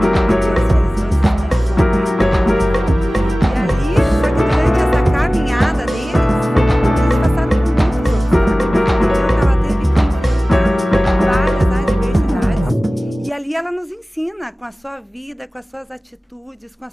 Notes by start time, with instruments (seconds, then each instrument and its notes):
Already playing: log drum bass F#1, ambient pad F#3 E4 G4 A#4, grand piano E4 G4 A#4
0.00 grand piano F#3 E4 G4 A#4, high conga, shaker
0.15 kick, clap, shaker
0.28 log drum bass F#1, grand piano F#3 E4 G4 C#5, high conga, shaker
0.42 shaker
0.56 log drum bass A1, cross-stick, shaker
0.69 log drum bass A#1, kick, low conga, shaker
0.84 log drum bass F#1
0.97 high conga, shaker
1.11 log drum bass C#2, shaker
1.24 kick, clap, high conga, low conga, shaker
1.38 shaker
1.51 log drum bass A#1, cross-stick, open hi-hat, shaker
1.66 shaker
1.77 grand piano F#3 E4 G4 A#4, kick, low conga, shaker
1.93 high conga, shaker
2.06 shaker
2.19 log drum bass F#1, grand piano F#3 E4 G4 C#5, cross-stick, high conga, shaker
2.33 kick, clap, shaker
2.46 grand piano F#3 E4 G4 A#4, high conga, shaker
2.60 log drum bass F#1, shaker
2.74 cross-stick, shaker
2.87 kick, low conga, shaker
3.02 shaker
3.15 log drum bass F#1, cross-stick, high conga, shaker
3.29 shaker
3.42 kick, clap, high conga, low conga, shaker
3.56 mid tom, shaker
3.69 log drum bass F#1, cross-stick, shaker
3.84 shaker
3.96 log drum bass B1, grand piano B2 A3 D4 E4 C#5, ambient pad A3 B3 D4, kick, low conga, shaker
4.11 high conga, shaker
4.24 cross-stick, shaker
4.37 grand piano B2 A3 D4 E4 A4, high conga, shaker
4.51 kick, clap, shaker
4.64 log drum bass B1, grand piano B2 A3 D4 E4 F4, high conga, shaker
4.74 grand piano F#4
4.78 shaker
4.93 log drum bass A1, cross-stick, shaker
5.06 log drum bass B1, kick, low conga, shaker
5.20 log drum bass F#1
5.33 high conga, shaker
5.47 log drum bass B1, shaker
5.60 kick, clap, high conga, low conga, shaker
5.74 shaker
5.88 log drum bass A1, cross-stick, open hi-hat, shaker
6.02 shaker
6.14 grand piano B2 A3 D4 E4 E5, kick, low conga, shaker
6.29 high conga, shaker
6.42 shaker
6.55 log drum bass B1, grand piano B2 A3 D4 E4 A4, cross-stick, high conga, shaker
6.69 kick, clap, shaker
6.83 grand piano B2 A3 C#4 E4 A4, high conga, shaker
6.91 grand piano D4
6.97 log drum bass B1, shaker
7.11 cross-stick, shaker
7.24 kick, low conga, shaker
7.51 log drum bass B1, cross-stick, high conga, shaker
7.66 shaker
7.78 kick, clap, high conga, low conga, shaker
7.92 shaker
8.06 log drum bass A1, cross-stick, open hi-hat, shaker
8.20 shaker
8.32 log drum bass F#1, grand piano F#3 E4 G4 A#4, ambient pad F#3 E4 G4 A#4, kick, low conga, shaker
8.47 high conga, shaker
8.60 cross-stick, shaker
8.73 grand piano F#3 E4 G4 A#4, high conga, shaker
8.87 kick, clap, shaker
9.00 log drum bass F#1, grand piano F#3 E4 G4 B4, high conga, shaker
9.10 grand piano C#5
9.15 shaker
9.29 log drum bass A1, cross-stick, shaker
9.42 log drum bass A#1, kick, low conga, shaker
9.56 log drum bass F#1
9.69 high conga, shaker
9.84 log drum bass C#2, shaker
9.96 kick, clap, high conga, low conga, shaker
10.10 shaker
10.24 log drum bass A#1, cross-stick, open hi-hat, shaker
10.38 shaker
10.50 grand piano F#3 E4 G4 C#5, kick, low conga, shaker
10.65 high conga, shaker
10.79 shaker
10.91 log drum bass F#1, grand piano F#3 E4 G4 C#5, cross-stick, high conga, shaker
11.06 kick, clap, shaker
11.19 grand piano F#3 E4 G4 C#5, high conga, shaker
11.33 log drum bass F#1, shaker
11.47 cross-stick, shaker
11.60 kick, low conga, shaker
11.75 shaker
11.88 log drum bass F#1, cross-stick, high conga, shaker
12.02 shaker
12.15 kick, high tom, high conga, low conga, shaker
12.29 mid tom, shaker
12.42 log drum bass F#1, mid tom, shaker
12.57 floor tom, shaker
12.66 grand piano B2 A3 D4, ambient pad A3 B3 D4, low conga, shaker
12.71 grand piano E4 C#5
12.84 high conga, shaker
12.97 shaker
13.11 shaker
13.24 shaker